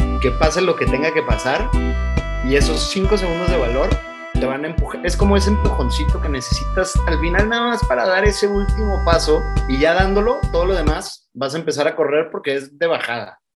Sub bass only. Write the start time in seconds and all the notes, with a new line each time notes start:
0.00 B1
0.28 F#1
1.59 E1
1.74 B1
2.17 G1
3.05 E1
3.48 G1
3.76 E1
5.06 G1
5.22 D2
5.65 B1
6.52 G1
6.96 B1
7.23 F#1
8.54 E1
8.69 B1
9.13 G1
10.00 E1
10.44 G1
10.71 E1